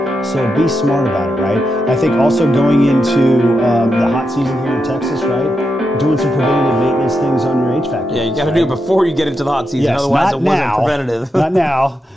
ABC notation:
X:1
M:4/4
L:1/8
Q:"Swing" 1/4=106
K:Fmix
V:1 name="Clean electric guitar" clef=bass
[C,G,] [C,G,] [C,A,] [C,G,] [C,G,] [C,G,] [C,A,] [C,G,] | [B,,F,] [B,,F,] [B,,G,] [B,,F,] [B,,F,] [B,,F,] [B,,G,] [B,,F,] | [F,,C,] [F,,C,] [F,,D,] [F,,C,] [C,G,] [C,G,] [C,A,] [C,G,] | [F,A,EG]8- |
[F,A,EG]8 |]